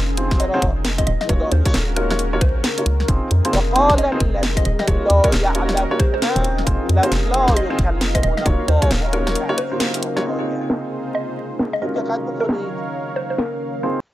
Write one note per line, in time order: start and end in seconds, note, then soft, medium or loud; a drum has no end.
0.00 0.47 F1 medium
0.00 1.05 C4 medium
0.00 1.07 C4 medium
0.00 1.06 D#4 medium
0.00 6.63 F4 medium
0.00 1.06 G#4 medium
0.00 1.90 G#4 medium
0.00 0.14 A#4 medium
0.00 1.07 D#5 medium
0.17 0.29 C4 medium
0.17 0.29 D#4 medium
0.17 0.29 F4 medium
0.17 0.29 G#4 medium
0.17 0.29 C5 medium
0.17 closed hi-hat loud
0.31 0.40 C4 medium
0.31 0.40 D#4 medium
0.31 0.40 F4 medium
0.31 0.40 G#4 medium
0.31 0.40 C5 loud
0.31 kick loud
0.31 snare medium
0.40 0.53 D#5 medium
0.40 closed hi-hat medium
0.54 0.62 C4 loud
0.54 0.62 D#4 medium
0.54 0.62 F4 medium
0.54 0.62 G#4 medium
0.54 0.62 C5 loud
0.62 1.03 F1 medium
0.62 kick loud
0.62 closed hi-hat loud
0.85 snare loud
0.85 closed hi-hat medium
0.98 1.06 C4 medium
0.98 1.06 D#4 medium
0.98 1.06 F4 medium
0.98 1.06 G#4 medium
0.98 1.06 C5 medium
0.98 1.05 D#5 loud
0.98 kick medium
0.98 closed hi-hat medium
1.07 1.17 D#1 medium
1.07 3.08 C#4 medium
1.07 3.07 C#4 medium
1.07 3.07 F#4 medium
1.07 3.07 A#4 medium
1.07 1.16 D#5 medium
1.07 closed hi-hat loud
1.21 3.70 A#4 medium
1.21 1.26 D#5 medium
1.21 snare soft
1.29 1.39 D#1 loud
1.29 1.48 A#3 medium
1.29 1.48 D#4 medium
1.29 1.48 F4 medium
1.29 1.48 F#4 medium
1.29 1.48 C#5 medium
1.29 kick loud
1.29 closed hi-hat medium
1.52 1.62 D#2 loud
1.52 1.65 C5 medium
1.52 closed hi-hat loud
1.66 1.74 A#3 medium
1.66 1.74 D#4 medium
1.66 1.74 F4 medium
1.66 1.74 F#4 medium
1.66 1.74 C#5 loud
1.66 kick loud
1.66 closed hi-hat medium
1.74 2.43 D#1 medium
1.74 snare loud
1.74 closed hi-hat medium
1.84 14.00 D#5 medium
1.96 2.08 A#3 medium
1.96 2.08 D#4 medium
1.96 2.08 F4 medium
1.96 2.08 F#4 medium
1.96 2.05 A#4 medium
1.96 2.08 C#5 medium
1.96 closed hi-hat loud
2.10 2.19 A#3 medium
2.10 2.19 D#4 medium
2.10 2.19 F4 medium
2.10 2.19 F#4 medium
2.10 2.16 A#4 medium
2.10 2.19 C#5 loud
2.10 snare medium
2.19 closed hi-hat medium
2.33 2.41 A#3 medium
2.33 2.41 D#4 medium
2.33 2.41 F4 medium
2.33 2.41 F#4 medium
2.33 2.41 C#5 loud
2.41 2.57 C#2 medium
2.41 3.05 C5 medium
2.41 kick loud
2.41 closed hi-hat loud
2.55 2.61 G#1 medium
2.64 snare loud
2.64 closed hi-hat medium
2.78 2.86 A#3 medium
2.78 2.86 D#4 medium
2.78 2.86 F4 medium
2.78 2.86 F#4 medium
2.78 2.86 C#5 medium
2.78 closed hi-hat medium
2.86 3.04 C#2 medium
2.86 closed hi-hat loud
3.00 snare soft
3.08 3.18 F1 loud
3.08 4.64 C4 medium
3.08 4.65 C4 medium
3.08 3.27 C4 medium
3.08 3.27 D#4 medium
3.08 4.64 D#4 medium
3.08 3.27 F4 medium
3.08 4.64 G#4 medium
3.08 3.27 G#4 medium
3.08 3.27 C5 medium
3.08 kick loud
3.08 closed hi-hat medium
3.26 5.48 G#4 medium
3.31 3.41 F2 loud
3.31 closed hi-hat loud
3.45 3.53 C4 medium
3.45 3.53 D#4 medium
3.45 3.53 F4 medium
3.45 3.53 G#4 medium
3.45 3.53 C5 loud
3.45 closed hi-hat medium
3.53 4.06 F1 medium
3.53 snare loud
3.53 closed hi-hat medium
3.76 3.88 C4 medium
3.76 3.88 D#4 medium
3.76 3.88 F4 medium
3.76 3.88 G#4 medium
3.76 3.88 C5 medium
3.76 closed hi-hat loud
3.90 3.98 C4 medium
3.90 3.98 D#4 medium
3.90 3.98 F4 medium
3.90 3.98 G#4 medium
3.90 3.98 C5 loud
3.90 kick loud
3.90 snare medium
3.98 4.12 D#5 medium
3.98 closed hi-hat medium
4.12 4.20 C4 loud
4.12 4.20 D#4 medium
4.12 4.20 F4 medium
4.12 4.20 G#4 medium
4.12 4.20 C5 loud
4.20 4.61 F1 medium
4.20 kick loud
4.20 closed hi-hat loud
4.43 snare loud
4.43 closed hi-hat medium
4.57 4.64 C4 medium
4.57 4.64 D#4 medium
4.57 4.64 F4 medium
4.57 4.64 G#4 medium
4.57 4.64 C5 medium
4.57 4.64 D#5 medium
4.57 kick medium
4.57 closed hi-hat medium
4.65 4.75 D#1 medium
4.65 6.67 C#4 medium
4.65 6.65 C#4 medium
4.65 6.65 F#4 medium
4.65 6.65 A#4 medium
4.65 4.74 D#5 medium
4.65 closed hi-hat loud
4.79 4.85 D#5 medium
4.79 snare soft
4.84 4.98 D#1 loud
4.84 5.06 A#3 medium
4.84 5.06 D#4 medium
4.84 5.06 F4 medium
4.84 5.06 F#4 medium
4.84 7.30 A#4 medium
4.84 5.06 C#5 medium
4.84 kick loud
4.84 closed hi-hat medium
5.10 5.20 D#2 loud
5.10 closed hi-hat loud
5.24 5.32 A#3 medium
5.24 5.32 D#4 medium
5.24 5.32 F4 medium
5.24 5.32 F#4 medium
5.24 5.32 A#4 medium
5.24 5.32 C#5 loud
5.24 kick medium
5.24 closed hi-hat medium
5.32 5.85 D#1 medium
5.32 snare loud
5.32 closed hi-hat medium
5.55 5.67 A#3 medium
5.55 5.67 D#4 medium
5.55 5.67 F4 medium
5.55 5.67 F#4 medium
5.55 5.67 C#5 medium
5.55 closed hi-hat loud
5.69 5.77 A#3 medium
5.69 5.77 D#4 medium
5.69 5.77 F4 medium
5.69 5.77 F#4 medium
5.69 5.77 C#5 medium
5.69 snare medium
5.77 closed hi-hat medium
5.91 5.99 A#3 loud
5.91 5.99 D#4 medium
5.91 5.99 F4 medium
5.91 5.99 F#4 medium
5.91 5.99 C#5 loud
6.00 6.08 C5 medium
6.00 kick loud
6.00 closed hi-hat loud
6.14 6.19 C5 medium
6.22 6.72 A#4 medium
6.22 snare loud
6.22 closed hi-hat medium
6.36 6.63 D#1 loud
6.36 6.44 A#3 medium
6.36 6.44 D#4 medium
6.36 6.44 F4 medium
6.36 6.44 F#4 medium
6.36 6.44 C#5 medium
6.36 closed hi-hat medium
6.44 closed hi-hat loud
6.58 snare soft
6.67 6.77 F1 loud
6.67 6.86 C4 medium
6.67 8.22 C4 medium
6.67 8.24 C4 medium
6.67 6.86 D#4 medium
6.67 8.22 D#4 medium
6.67 6.85 F4 medium
6.67 6.85 G#4 medium
6.67 8.22 G#4 medium
6.67 6.86 C5 medium
6.67 10.21 F5 medium
6.67 kick loud
6.67 closed hi-hat medium
6.89 6.99 F2 loud
6.89 closed hi-hat loud
7.03 7.11 C4 medium
7.03 7.11 D#4 medium
7.03 7.11 F4 medium
7.03 7.11 G#4 medium
7.03 7.11 C5 loud
7.03 closed hi-hat medium
7.07 9.06 G#4 medium
7.11 7.64 F1 medium
7.11 snare loud
7.11 closed hi-hat medium
7.34 7.46 C4 medium
7.34 7.46 D#4 medium
7.34 7.46 F4 medium
7.34 7.46 G#4 medium
7.34 7.46 C5 medium
7.34 closed hi-hat loud
7.48 7.56 C4 medium
7.48 7.56 D#4 medium
7.48 7.56 F4 medium
7.48 7.56 G#4 medium
7.48 7.56 C5 loud
7.48 kick loud
7.48 snare medium
7.56 7.70 D#5 medium
7.56 closed hi-hat medium
7.70 7.79 C4 loud
7.70 7.79 D#4 medium
7.70 7.79 F4 medium
7.70 7.79 G#4 medium
7.70 7.79 C5 loud
7.79 8.19 F1 medium
7.79 kick loud
7.79 closed hi-hat loud
8.01 snare loud
8.01 closed hi-hat medium
8.15 8.22 C4 medium
8.15 8.22 D#4 medium
8.15 8.22 F4 medium
8.15 8.22 G#4 medium
8.15 8.22 C5 medium
8.15 8.22 D#5 medium
8.15 kick medium
8.15 closed hi-hat medium
8.23 8.33 D#1 medium
8.23 10.23 F#3 medium
8.23 10.23 C#4 medium
8.23 10.25 C#4 medium
8.23 10.23 A#4 medium
8.23 8.32 D#5 medium
8.23 closed hi-hat loud
8.37 8.43 D#5 medium
8.37 snare soft
8.46 8.56 D#1 loud
8.46 8.65 A#3 medium
8.46 8.65 D#4 medium
8.46 8.65 F4 medium
8.46 8.65 F#4 medium
8.46 8.65 C#5 medium
8.46 kick loud
8.46 closed hi-hat medium
8.57 10.89 A#4 medium
8.68 8.78 D#2 loud
8.68 8.82 C5 medium
8.68 closed hi-hat loud
8.82 8.90 A#3 medium
8.82 8.90 D#4 medium
8.82 8.90 F4 medium
8.82 8.90 F#4 medium
8.82 8.90 C#5 loud
8.82 kick loud
8.82 closed hi-hat medium
8.90 9.35 D#1 medium
8.90 snare loud
8.90 closed hi-hat medium
9.13 9.25 A#3 medium
9.13 9.25 D#4 medium
9.13 9.25 F4 medium
9.13 9.25 F#4 medium
9.13 9.22 A#4 medium
9.13 9.25 C#5 medium
9.13 closed hi-hat loud
9.27 9.35 A#3 medium
9.27 9.35 D#4 medium
9.27 9.35 F4 medium
9.27 9.35 F#4 medium
9.27 9.32 A#4 medium
9.27 9.35 C#5 loud
9.27 snare medium
9.27 closed hi-hat soft
9.35 closed hi-hat medium
9.49 9.57 A#3 loud
9.49 9.58 D#4 medium
9.49 9.57 F4 medium
9.49 9.58 F#4 medium
9.49 9.58 C#5 loud
9.58 10.22 C5 medium
9.58 closed hi-hat loud
9.72 10.13 A#3 medium
9.72 10.13 D#4 medium
9.72 10.13 F4 medium
9.72 10.13 F#4 medium
9.72 10.13 C5 medium
9.80 snare loud
9.80 closed hi-hat medium
9.94 closed hi-hat medium
10.03 closed hi-hat loud
10.16 10.23 A#3 loud
10.16 10.23 D#4 medium
10.16 10.23 F4 medium
10.16 10.23 F#4 medium
10.16 10.23 C#5 loud
10.16 snare soft
10.25 11.82 C4 medium
10.25 11.80 C4 medium
10.25 11.80 D#4 medium
10.25 11.80 F4 medium
10.25 11.80 G#4 medium
10.25 11.80 C5 medium
10.43 12.65 G#4 medium
10.70 snare loud
11.15 11.28 D#5 medium
11.59 snare loud
11.73 11.80 D#5 medium
11.82 13.81 D#3 medium
11.82 13.81 F#3 medium
11.82 13.81 C#4 medium
11.82 13.83 C#4 medium
11.82 13.81 D#4 medium
11.82 13.81 F4 medium
11.82 13.81 F#4 medium
11.82 13.81 A#4 medium
11.82 13.81 C#5 medium
11.82 11.91 D#5 medium
11.82 14.00 F5 medium
11.96 12.01 D#5 medium
12.05 14.00 A#4 medium
12.40 12.48 A#4 medium
12.49 snare loud
13.16 13.25 C5 medium
13.30 13.35 C5 medium
13.38 13.89 A#4 medium
13.38 snare loud
13.83 14.00 C4 medium
13.83 14.00 D#4 medium
13.83 14.00 F4 medium
13.83 14.00 G#4 medium
13.83 14.00 C5 medium
13.94 14.00 G#4 medium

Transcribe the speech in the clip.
چرا جدا میشه. و قال الذين لا يعلمون لولا يكلمنا الله او تأتینا آیه خوب دقت بکنید.